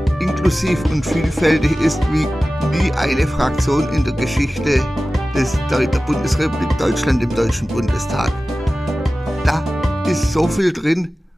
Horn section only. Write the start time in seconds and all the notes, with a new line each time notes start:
1.64 D4
1.93 F#4
2.03 G4
2.33 E4
2.42 D4
2.72 C4
2.81 B3
3.11 D4
3.21 D4
4.77 D4
5.07 F#4
5.17 G4
5.47 E4
5.55 D4
5.85 C4
5.94 B3
6.24 D4
6.33 D4
7.89 D4
8.19 F#4
8.29 G4
8.59 E4
8.69 D4
8.98 C4
9.07 B3
9.37 D4
9.47 D4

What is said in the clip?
inklusiv und vielfältig ist wie nie eine Fraktion in der Geschichte des, der Bundesrepublik Deutschland im Deutschen Bundestag. Da ist so viel drin